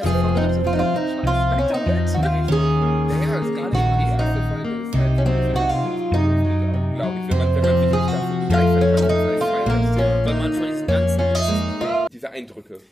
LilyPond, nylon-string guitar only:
\new Staff \with { instrumentName = "Nylon-string guitar" } { \clef bass \time 4/4 \key f \phrygian \tempo 4 = 100 f8 c'8 f8 c'8 f8 c'8 f8 c'8 | ees8 bes8 ees8 bes8 ees8 bes8 ees8 bes8 | c8 ges8 c8 ges8 c8 ges8 c8 ges8 | c8 f8 f8 f8 f8 c'8 f8 c'8 |
bes8 f'8 bes8 f'8 bes8 f'8 bes8 f'8 | }